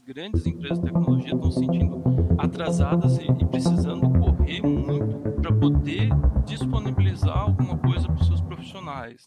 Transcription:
0.33 0.38 F2 medium
0.46 0.50 F2 medium
0.70 0.82 F3 medium
0.83 0.87 F2 medium
0.95 1.03 F3 medium
1.07 1.19 C3 medium
1.32 1.37 C3 medium
1.44 1.49 F2 medium
1.56 1.68 C3 medium
1.69 1.80 F3 medium
1.81 1.86 F2 medium
2.05 2.17 C3 medium
2.18 2.26 F2 loud
2.30 2.35 F2 loud
2.43 2.47 F2 medium
2.67 2.79 F3 medium
2.79 2.84 F2 medium
2.92 3.00 F3 medium
3.04 3.16 C3 medium
3.29 3.33 C3 medium
3.41 3.46 F2 medium
3.53 3.65 C3 medium
3.65 3.77 F3 medium
3.78 3.82 F2 medium
4.02 4.14 C3 medium
4.14 4.22 F2 loud
4.27 4.32 D2 medium
4.39 4.44 D2 medium
4.64 4.75 D3 medium
4.76 4.81 D2 medium
4.88 4.96 D3 medium
5.00 5.12 A2 medium
5.25 5.30 A2 medium
5.37 5.42 D2 medium
5.49 5.61 A2 medium
5.62 5.74 D3 medium
5.74 5.79 D2 medium
5.99 6.10 A2 medium
6.11 6.19 D2 loud
6.23 6.28 C2 loud
6.36 6.41 C2 medium
6.61 6.72 C3 medium
6.73 6.78 C2 medium
6.85 6.93 C3 medium
6.98 7.09 G2 medium
7.22 7.27 G2 medium
7.35 7.39 C2 medium
7.47 7.55 G2 medium
7.59 7.64 C3 medium
7.71 7.76 E2 medium
7.84 7.91 C3 loud
7.96 8.04 E2 medium
8.08 8.16 E2 medium
8.21 8.43 F2 medium

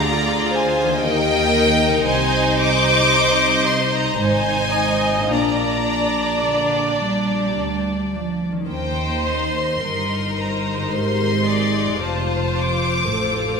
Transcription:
0.00 1.03 D2 medium
0.00 0.98 D3 medium
0.00 1.03 D3 medium
0.00 0.88 A#3 soft
0.00 1.02 F4 soft
0.00 1.03 F4 medium
0.00 1.03 G#4 medium
0.00 1.05 G#4 medium
0.00 0.53 D5 medium
0.00 0.54 A#5 medium
0.51 1.01 C5 medium
0.51 1.03 G#5 medium
0.84 2.02 D#3 medium
0.89 2.04 A#3 medium
0.93 1.96 D#4 soft
0.98 2.06 D#2 medium
0.98 4.19 D#4 medium
0.98 2.08 G4 medium
0.98 2.06 A#4 medium
0.98 2.04 D#5 medium
0.98 2.06 G5 loud
1.03 2.06 D#3 medium
1.88 5.27 C3 medium
1.92 5.29 C4 medium
1.97 5.32 D#4 medium
2.05 4.16 C2 medium
2.05 4.16 C3 medium
2.05 4.16 C5 loud
2.05 4.16 D#5 medium
2.05 2.60 G#5 loud
2.60 3.65 D6 loud
3.67 3.94 C6 medium
3.94 4.20 A#5 medium
4.19 5.29 G#1 medium
4.19 5.29 G#2 medium
4.19 5.30 D#4 medium
4.19 4.73 C5 medium
4.19 5.30 C5 medium
4.19 5.32 G#5 loud
4.74 5.31 D#5 medium
5.14 8.66 A#2 medium
5.19 8.68 D4 soft
5.23 8.71 F4 soft
5.23 8.64 A#4 soft
5.31 7.57 A#1 medium
5.31 6.35 A#2 medium
5.31 8.48 D4 medium
5.31 8.11 D5 medium
5.31 8.48 D5 medium
5.31 7.53 A#5 medium
6.46 6.98 D3 medium
7.02 8.12 G3 medium
7.56 8.48 D2 soft
8.12 8.70 F3 medium
8.52 10.87 D#3 soft
8.56 10.89 C#4 soft
8.61 10.82 D#4 soft
8.65 9.80 D#2 medium
8.65 10.93 A#4 soft
8.65 9.80 C5 medium
8.65 9.24 G5 medium
8.70 9.81 D#2 medium
8.70 9.81 D#4 soft
8.70 9.81 C5 medium
9.28 10.36 C6 medium
9.84 10.89 G1 medium
9.84 10.89 G2 medium
9.84 10.89 D#4 medium
9.84 10.38 A#4 soft
9.84 10.91 A#4 soft
10.38 10.91 C5 medium
10.38 10.92 A#5 medium
10.74 11.97 G#2 soft
10.78 11.86 C4 soft
10.83 11.91 D#4 soft
10.87 12.01 G#1 medium
10.87 12.01 G#2 medium
10.87 12.04 G4 soft
10.87 11.44 A#4 medium
10.92 12.00 D#4 medium
10.92 11.45 C5 medium
10.92 12.02 C6 medium
11.44 12.01 G#4 soft
11.44 12.01 D5 medium
11.83 13.60 F2 medium
11.87 13.60 C4 soft
11.92 13.60 D#4 soft
11.97 13.08 F1 medium
11.97 13.60 F4 soft
12.01 13.09 F2 medium
12.01 13.09 F4 medium
12.01 13.11 C5 medium
12.01 13.60 C5 medium
12.01 12.57 A5 medium
12.59 13.60 D6 medium
13.09 13.60 A1 medium
13.09 13.60 A2 medium
13.09 13.60 F4 medium
13.09 13.60 A4 medium

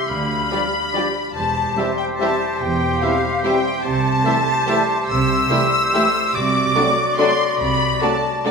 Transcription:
0.00 1.03 G4 medium
0.00 0.11 E5 medium
0.08 0.44 D2 medium
0.08 0.44 D3 medium
0.08 1.07 F5 medium
0.08 1.34 B5 loud
0.08 1.04 B5 loud
0.50 0.67 F3 medium
0.50 0.67 G3 medium
0.50 0.60 G3 medium
0.50 0.66 D4 medium
0.50 0.60 F4 medium
0.50 0.66 G4 medium
0.50 0.60 G4 medium
0.50 0.66 D5 medium
0.50 0.60 D5 medium
0.93 1.08 F3 medium
0.93 1.08 G3 medium
0.93 1.03 G3 medium
0.93 1.09 D4 medium
0.93 1.03 F4 medium
0.93 1.08 G4 medium
0.93 1.03 G4 medium
0.93 1.09 D5 medium
0.93 1.03 D5 medium
1.34 1.69 E1 medium
1.34 1.69 E2 medium
1.34 3.81 G4 medium
1.34 3.81 C5 medium
1.34 1.97 A5 loud
1.34 1.95 A5 loud
1.76 1.93 E3 medium
1.76 1.93 G3 medium
1.76 1.85 G3 medium
1.76 1.92 C4 medium
1.76 1.85 E4 medium
1.76 1.92 G4 medium
1.76 1.86 G4 medium
1.76 1.86 C5 medium
1.76 1.93 E5 medium
1.99 2.07 G5 medium
1.99 2.06 G5 medium
2.19 2.35 E3 medium
2.19 2.35 G3 medium
2.19 2.29 G3 medium
2.19 2.34 C4 medium
2.19 2.28 E4 medium
2.19 2.34 G4 medium
2.19 2.29 G4 medium
2.19 2.29 C5 medium
2.19 2.35 E5 medium
2.19 2.53 A5 loud
2.19 2.63 A5 medium
2.54 2.61 A5 medium
2.60 2.95 E1 medium
2.60 2.95 E2 medium
2.60 3.02 G5 loud
2.60 3.04 G5 loud
3.02 3.18 E3 medium
3.02 3.11 G3 medium
3.02 3.18 G3 medium
3.02 3.18 C4 medium
3.02 3.11 E4 medium
3.02 3.17 G4 medium
3.02 3.10 G4 medium
3.02 3.10 C5 medium
3.02 3.18 E5 medium
3.02 3.44 F5 loud
3.02 3.47 F5 loud
3.44 3.60 E3 medium
3.44 3.52 G3 medium
3.44 3.60 G3 medium
3.44 3.59 C4 medium
3.44 3.52 E4 medium
3.44 3.53 G4 medium
3.44 3.59 G4 medium
3.44 3.53 C5 medium
3.44 3.60 E5 medium
3.44 3.87 G5 loud
3.44 3.84 G5 loud
3.84 4.18 C2 loud
3.84 4.19 C3 loud
3.84 6.30 G4 medium
3.84 6.36 C5 medium
3.84 5.10 A5 loud
3.84 5.09 A5 loud
4.25 4.40 E3 medium
4.25 4.41 G3 medium
4.25 4.41 A3 medium
4.25 4.33 A3 medium
4.25 4.33 E4 medium
4.25 4.33 G4 medium
4.25 4.40 A4 medium
4.25 4.34 C5 medium
4.25 4.41 E5 medium
4.67 4.83 E3 medium
4.67 4.83 G3 medium
4.67 4.82 A3 medium
4.67 4.76 A3 medium
4.67 4.76 E4 medium
4.67 4.75 G4 medium
4.67 4.82 A4 medium
4.67 4.75 C5 medium
4.67 4.83 E5 medium
5.10 5.44 C2 medium
5.10 5.44 C3 loud
5.10 6.32 E6 loud
5.10 6.36 E6 loud
5.50 5.66 E3 medium
5.50 5.66 G3 medium
5.50 5.66 A3 medium
5.50 5.59 A3 medium
5.50 5.59 E4 medium
5.50 5.58 G4 medium
5.50 5.66 A4 medium
5.50 5.58 C5 medium
5.50 5.67 E5 medium
5.92 6.07 E3 medium
5.92 6.07 G3 medium
5.92 6.03 A3 medium
5.92 6.09 A3 medium
5.92 6.02 E4 medium
5.92 6.02 G4 medium
5.92 6.09 A4 medium
5.92 6.02 C5 medium
5.92 6.09 E5 medium
6.34 6.68 C2 medium
6.34 6.69 C3 loud
6.34 8.50 F#4 medium
6.34 8.50 D5 medium
6.34 7.19 D6 loud
6.34 7.20 D6 loud
6.75 6.90 C3 medium
6.75 6.91 F#3 medium
6.75 6.91 A3 medium
6.75 6.84 A3 medium
6.75 6.84 D4 medium
6.75 6.84 F#4 medium
6.75 6.92 A4 medium
6.75 6.84 D5 medium
6.75 6.91 D5 medium
7.17 7.32 C3 medium
7.17 7.32 F#3 medium
7.17 7.34 A3 medium
7.17 7.27 A3 medium
7.17 7.27 D4 medium
7.17 7.27 F#4 medium
7.17 7.33 A4 medium
7.17 7.27 D5 medium
7.17 7.34 D5 medium
7.17 7.59 C6 loud
7.17 7.62 C6 loud
7.59 7.94 C2 loud
7.59 7.94 C3 loud
7.59 8.00 B5 loud
7.59 8.01 B5 loud
8.01 8.16 C3 medium
8.01 8.16 F#3 medium
8.01 8.17 A3 medium
8.01 8.09 A3 medium
8.01 8.10 D4 medium
8.01 8.09 F#4 medium
8.01 8.17 A4 medium
8.01 8.09 D5 medium
8.01 8.17 D5 medium
8.01 8.45 A5 loud
8.01 8.44 A5 medium
8.44 8.50 C3 medium
8.44 8.50 F#3 medium
8.44 8.50 A3 medium
8.44 8.50 D4 medium
8.44 8.50 F#4 medium
8.44 8.50 A4 medium
8.44 8.50 D5 medium

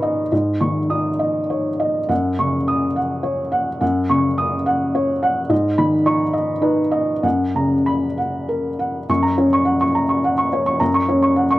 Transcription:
0.00 0.27 G#2 medium
0.00 0.34 D#3 soft
0.00 0.34 D#4 soft
0.00 0.20 B4 soft
0.00 0.02 D#5 soft
0.00 0.31 D#5 soft
0.00 0.33 B5 soft
0.00 0.34 C#6 soft
0.32 2.06 G#2 soft
0.32 0.79 D#5 soft
0.61 1.08 D#3 soft
0.61 1.08 C#6 soft
0.90 1.38 D#4 soft
0.90 1.20 D#6 soft
1.19 1.68 D#5 soft
1.50 1.98 C#5 soft
1.80 2.10 D#5 soft
2.09 3.77 F#2 soft
2.09 2.56 F#5 soft
2.39 2.85 C#3 soft
2.39 2.85 C#6 soft
2.68 2.96 D#6 soft
2.96 3.41 F#5 soft
3.23 3.69 C#5 soft
3.52 3.79 F#5 soft
3.81 5.47 F#2 soft
3.81 4.27 F#5 soft
4.10 4.55 C#3 soft
4.10 4.55 C#6 soft
4.38 4.66 D#6 medium
4.66 5.11 F#5 soft
4.95 5.40 C#5 soft
5.23 5.51 F#5 medium
5.49 7.19 G#2 medium
5.49 5.95 D#5 medium
5.78 6.23 D#3 soft
5.78 6.23 B5 medium
6.06 6.51 D#4 medium
6.06 6.34 C#6 medium
6.33 6.80 D#5 medium
6.62 7.11 D#4 soft
6.62 7.10 B4 medium
6.91 7.23 D#5 medium
7.23 9.05 F#2 soft
7.23 7.74 F#5 soft
7.55 8.05 C#3 soft
7.55 8.06 A#5 soft
7.86 8.18 B5 soft
8.18 8.67 F#5 soft
8.49 8.97 A#4 soft
8.79 9.09 F#5 soft
9.09 10.76 F#2 soft
9.09 9.32 C#6 medium
9.23 9.46 A#5 soft
9.38 9.84 C#4 soft
9.38 9.61 C#5 soft
9.53 9.75 C#6 soft
9.65 9.89 F#5 soft
9.81 10.04 C#6 soft
9.95 10.18 A#5 soft
10.09 10.32 C#6 soft
10.24 10.46 F#5 soft
10.38 10.60 C#6 soft
10.53 10.75 C#5 soft
10.66 10.89 C#6 soft
10.80 11.59 F#2 soft
10.80 11.03 A#5 soft
10.94 11.17 C#6 medium
11.08 11.54 C#4 soft
11.08 11.32 C#5 soft
11.23 11.46 C#6 soft
11.36 11.59 F#5 soft
11.51 11.59 C#6 medium

